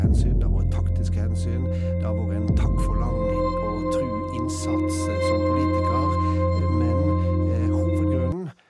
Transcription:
0.00 8.32 D#4 medium
0.00 8.32 F4 medium
0.00 8.32 C5 medium
0.00 impact medium
0.05 8.32 F2 medium
0.05 8.32 F3 medium
0.05 8.32 C5 medium
2.49 impact medium

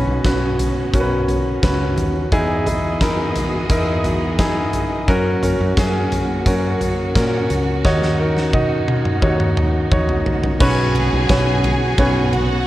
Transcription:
0.00 0.55 B2 medium
0.00 2.29 B3 medium
0.00 0.25 C#4 medium
0.00 2.29 C#4 medium
0.00 0.25 F#4 medium
0.00 2.28 F#4 medium
0.00 0.25 B4 loud
0.07 0.23 B1 medium
0.24 0.90 B1 medium
0.24 0.78 C#4 medium
0.24 0.78 F#4 medium
0.24 0.78 B4 medium
0.24 kick loud
0.24 snare medium
0.24 closed hi-hat medium
0.59 closed hi-hat medium
0.59 floor tom medium
0.94 1.59 B1 medium
0.94 1.47 C#4 medium
0.94 1.47 F#4 medium
0.94 1.00 A#4 medium
0.94 kick medium
0.94 closed hi-hat medium
1.00 1.50 B4 medium
1.28 closed hi-hat medium
1.28 floor tom soft
1.63 1.95 C#2 medium
1.63 2.16 C#4 medium
1.63 2.16 F#4 medium
1.63 2.16 B4 medium
1.63 kick loud
1.63 snare loud
1.63 closed hi-hat medium
1.97 2.29 D#2 medium
1.97 closed hi-hat medium
1.97 floor tom medium
2.31 3.66 E2 medium
2.31 5.05 E3 medium
2.31 3.32 E3 medium
2.31 5.05 B3 medium
2.31 2.59 D#4 loud
2.31 2.59 E4 medium
2.31 5.05 F#4 medium
2.31 5.05 G#4 medium
2.31 2.59 G#4 loud
2.31 5.05 D#5 medium
2.31 kick loud
2.31 closed hi-hat medium
2.66 2.93 D#4 medium
2.66 2.93 E4 medium
2.66 2.93 G#4 medium
2.66 closed hi-hat medium
2.66 floor tom medium
3.01 3.54 D#4 medium
3.01 3.54 E4 medium
3.01 3.54 A#4 medium
3.01 kick loud
3.01 snare loud
3.01 closed hi-hat medium
3.35 closed hi-hat medium
3.35 floor tom medium
3.70 4.70 E2 medium
3.70 4.23 D#4 medium
3.70 4.23 E4 medium
3.70 4.23 A#4 medium
3.70 kick loud
3.70 closed hi-hat medium
4.04 closed hi-hat medium
4.04 floor tom medium
4.39 4.92 D#4 medium
4.39 4.93 E4 medium
4.39 4.93 G#4 medium
4.39 kick loud
4.39 snare loud
4.39 closed hi-hat medium
4.73 closed hi-hat medium
4.73 floor tom medium
5.08 5.56 F#2 loud
5.08 7.82 A#3 medium
5.08 5.35 C#4 medium
5.08 10.57 C#4 medium
5.08 5.35 F#4 loud
5.08 10.57 F#4 medium
5.08 5.35 A#4 loud
5.08 kick loud
5.08 closed hi-hat medium
5.43 5.69 C#4 medium
5.43 5.69 F#4 medium
5.43 5.70 A#4 medium
5.43 closed hi-hat medium
5.43 floor tom medium
5.60 5.76 F#2 medium
5.77 6.42 F#2 medium
5.77 6.31 C#4 medium
5.77 6.31 F#4 medium
5.77 6.31 G#4 medium
5.77 kick loud
5.77 snare loud
5.77 closed hi-hat medium
6.12 closed hi-hat medium
6.12 floor tom medium
6.46 7.11 F#2 medium
6.46 7.00 C#4 medium
6.46 7.00 F#4 medium
6.46 7.00 A#4 medium
6.46 kick loud
6.46 closed hi-hat medium
6.81 closed hi-hat medium
6.81 floor tom medium
7.15 7.48 A#2 medium
7.15 7.68 C#4 medium
7.15 7.69 F#4 medium
7.15 7.69 A#4 medium
7.15 kick loud
7.15 snare loud
7.15 closed hi-hat medium
7.50 7.82 C#2 medium
7.50 closed hi-hat medium
7.85 9.19 D#2 medium
7.85 8.84 D#3 medium
7.85 10.58 D#4 medium
7.85 8.11 D#4 loud
7.85 8.11 F#4 medium
7.85 8.11 C#5 loud
7.85 kick loud
7.85 snare medium
8.02 snare soft
8.19 8.46 D#4 medium
8.19 8.46 F#4 medium
8.19 8.46 A#4 medium
8.37 snare soft
8.53 9.07 D#4 medium
8.53 9.07 F#4 medium
8.53 9.07 D#5 medium
8.53 kick loud
8.53 high tom medium
8.88 high tom medium
9.05 mid tom medium
9.22 10.22 D#2 loud
9.22 9.76 D#4 medium
9.22 9.76 F#4 medium
9.22 9.76 C#5 medium
9.22 kick loud
9.40 mid tom medium
9.57 mid tom medium
9.91 10.45 D#4 medium
9.91 10.45 F#4 medium
9.91 10.45 C#5 medium
9.91 kick loud
9.91 mid tom medium
10.09 floor tom medium
10.26 floor tom medium
10.44 floor tom medium
10.60 11.09 B1 loud
10.60 11.60 B2 medium
10.60 12.67 B3 medium
10.60 11.14 C#4 loud
10.60 12.67 C#4 medium
10.60 11.14 F#4 medium
10.60 12.67 F#4 medium
10.60 12.30 G#4 medium
10.60 11.14 B4 medium
10.60 11.14 C#5 loud
10.60 12.30 G#5 medium
10.60 kick loud
10.60 crash loud
10.95 floor tom medium
10.95 ride medium
11.13 11.29 B1 medium
11.29 11.94 B1 medium
11.29 11.83 C#4 medium
11.29 11.83 F#4 medium
11.29 11.83 B4 medium
11.29 11.83 C#5 medium
11.29 kick loud
11.29 snare loud
11.29 ride medium
11.64 floor tom medium
11.64 ride medium
11.98 12.63 B1 loud
11.98 12.52 C#4 medium
11.98 12.52 F#4 medium
11.98 12.52 B4 medium
11.98 12.52 C#5 medium
11.98 kick loud
11.98 ride medium
12.33 12.67 F#4 medium
12.33 12.67 F#5 medium
12.33 floor tom medium
12.33 ride medium

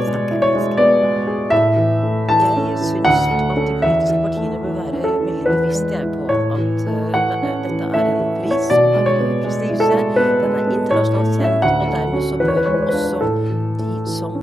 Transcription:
0.00 1.44 B2 medium
0.00 0.07 G#3 soft
0.00 0.21 B3 soft
0.00 0.40 C#5 medium
0.00 0.77 D5 medium
0.07 0.45 G#3 soft
0.31 0.69 E4 soft
0.42 0.78 C#5 medium
0.55 0.93 G#3 soft
0.77 1.17 B3 medium
0.77 1.51 D5 medium
1.03 1.42 G#3 soft
1.27 1.51 G#4 soft
1.50 3.03 A2 medium
1.50 2.30 E5 medium
1.76 2.20 E3 soft
2.03 2.46 A3 soft
2.29 2.71 E3 soft
2.29 3.06 A5 medium
2.57 2.97 C#4 soft
2.81 3.07 E3 soft
3.05 3.80 D2 medium
3.05 3.82 F#5 medium
3.31 3.72 A3 soft
3.56 3.80 C#4 soft
3.56 3.80 A4 soft
3.82 5.43 E2 soft
3.82 5.06 E5 medium
4.09 4.53 E3 soft
4.37 4.81 A3 soft
4.65 5.09 E3 soft
4.92 5.36 C#4 soft
5.04 5.46 A4 medium
5.20 5.47 E3 soft
5.46 6.26 E2 soft
5.46 6.28 B4 medium
5.75 6.18 G#3 soft
6.02 6.27 E4 soft
6.29 8.66 A2 soft
6.29 7.15 C#5 medium
6.58 7.04 E3 soft
6.87 7.32 A3 soft
7.14 7.58 E3 soft
7.14 7.93 F#5 medium
7.42 7.84 C#4 soft
7.69 8.10 E3 soft
7.94 8.35 A3 soft
7.94 8.51 E5 medium
8.20 8.60 E3 soft
8.45 8.70 E4 soft
8.51 8.70 C#5 medium
8.70 10.88 B2 soft
8.70 9.07 D5 medium
8.95 9.35 G#3 soft
9.06 9.81 C#5 medium
9.20 9.60 B3 soft
9.44 9.84 G#3 soft
9.69 10.09 E4 soft
9.80 10.17 A4 medium
9.94 10.33 G#3 soft
10.16 10.57 B3 soft
10.16 10.91 B4 medium
10.43 10.82 G#3 soft
10.67 10.92 B3 soft
10.91 11.62 A2 medium
10.91 11.45 C#5 medium
11.17 11.55 A3 soft
11.39 11.61 C#4 soft
11.39 11.61 E4 soft
11.44 11.63 E5 medium
11.62 12.37 D2 soft
11.62 12.39 F#5 medium
11.88 12.29 A3 soft
12.13 12.37 C#4 soft
12.13 12.37 F#4 soft
12.40 13.19 E2 soft
12.40 12.48 B4 medium
12.48 12.56 C#5 medium
12.57 12.65 B4 medium
12.65 13.11 G#3 soft
12.65 12.73 C#5 medium
12.74 12.82 B4 medium
12.82 12.90 C#5 soft
12.89 13.21 B4 medium
12.93 13.18 D4 soft
12.93 13.19 F4 soft
13.21 14.41 A2 soft
13.21 14.41 A4 medium
13.51 13.96 E3 soft
13.79 14.24 A3 soft
14.07 14.41 E3 soft
14.35 14.41 C#4 soft

